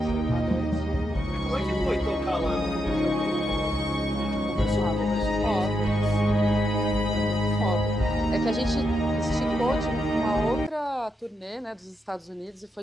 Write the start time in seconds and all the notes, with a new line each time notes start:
Already playing: D#2 D#3 A#3 D#4 G4 D#5 G5 A#5
0.08 taiko
0.29 D#4 D#5, taiko mid
0.51 taiko high
0.72 D#3 C#5, taiko high
0.94 taiko low
1.14 C#2 C#3 F3 D#4 F4 G#4 D#5 G#5 C#6, taiko
1.58 C#4 B5
1.80 taiko
2.01 C#4 C#6, taiko low
2.43 C#3 D#6, taiko
2.85 C#3 D#4 D#5 C#6, taiko
3.30 C#3
3.51 taiko
3.72 C#4, taiko low
4.15 C#3 C#4 C#5
4.36 taiko low
4.57 G#1 G#2 G#3 D#4 G#4 D#5 G#5 B5, taiko
5.00 G#3 B4 A#5
5.22 taiko
5.43 G#3 B5, taiko low
5.85 G#2 C#6, taiko
6.28 G#2 B5, taiko
6.72 G#2
6.93 taiko
7.15 G#3, taiko low
7.58 G#2
7.79 taiko low
8.00 D#2 D#3 A#3 D#4 G4 D#5 A#5, taiko
8.08 D#3
8.23 D#3
8.31 D#3
8.38 D#3
8.44 D#3 D#4 G#5
8.61 D#3, taiko
8.69 D#3
8.84 D#3 D#4 A#5, taiko low
8.91 D#3
8.99 D#3
9.06 D#3
9.14 D#3
9.29 D#3 B5, taiko
9.36 D#3
9.44 D#3
9.58 D#3
9.66 D#3
9.72 D#3 A#5, taiko
9.80 D#3
9.95 D#3
10.03 D#3
10.16 D#3
10.25 D#3
10.33 D#3, taiko
10.41 D#3
10.56 D#3 D#4 G5, taiko low
10.63 D#3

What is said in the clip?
Foi uma noite. Como é que foi tocar lá no, no Japão, Paula? A gente já conversou Ah, um pouco foi sobre foda. isso, mas Foi muito foda. É que a gente esticou de uma outra turnê, né, dos Estados Unidos e foi